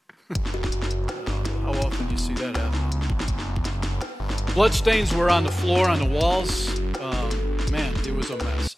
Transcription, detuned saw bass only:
0.35 F#1
0.72 F#1
1.27 G1
2.00 E1
2.55 C#2
3.10 A1
3.28 F#1
3.65 F#1
4.20 G1
4.93 E1
5.30 F#2
6.21 F#1
6.58 F#1
7.13 G1
7.86 E1
8.41 C#2

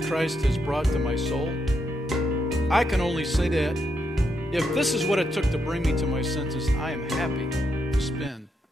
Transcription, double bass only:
Already playing: A#1
0.44 A#1
0.85 C2
2.11 D2
2.52 D2
3.35 D#2
4.18 A#1
5.44 A#1
5.85 C2
7.11 C2
7.53 C2

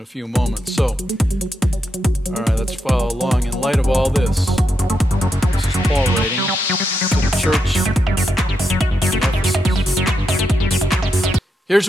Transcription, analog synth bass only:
3.84 F#1
3.95 F#1
4.05 F#1
4.26 F#1
4.37 F#1
4.47 F#1
4.68 F#1
4.79 F#1
4.90 F#1
5.11 G1
5.21 F#1
5.32 F#1
5.53 F#1
5.64 F#1
5.74 F#1
5.95 F#1
6.06 F#1
6.16 F#1
7.22 F#1
7.33 F#1
7.43 F#1
7.64 F#1
7.75 F#1
7.85 F#1
8.07 F#1
8.17 F#1
8.28 F#1
8.49 G1
8.59 F#1
8.70 F#1
8.91 F#1
9.02 F#1
9.12 F#1
9.33 F#1
9.44 F#1
9.54 F#1
9.76 F#1
9.86 F#1
9.97 F#1
10.18 G1
10.28 F#1
10.39 F#1
10.60 F#1
10.71 F#1
10.81 F#1
11.02 F#1
11.13 F#1
11.23 F#1

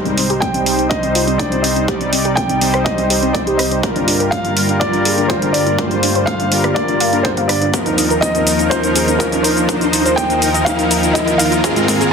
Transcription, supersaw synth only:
Already playing: G3 D#4 C5
0.66 G3 D#4 C5
0.91 G3 D#4 C5
1.88 G3 D#4 D5
2.61 G3 D#4 C5
3.83 G3 F4 A#4
4.57 G3 F4 A#4
4.81 G3 F4 A#4
5.79 G3 F4 C5
6.52 G3 F4 A#4
7.13 G3 F4 A#4
7.74 F3 D#4 A#4
8.47 F3 D#4 A#4
8.71 F3 D#4 A#4
9.69 F3 D#4 C5
10.42 F3 D#4 A#4
11.64 G#3 C4 A#4

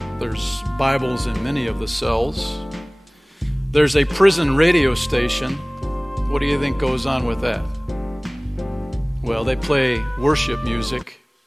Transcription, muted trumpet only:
0.00 A4
0.33 F4
4.06 C5
4.12 B4
4.67 C5
5.17 D5
5.51 C5
9.58 A#4
9.64 B4
10.18 C5
10.31 D5
10.86 C5
11.01 A4

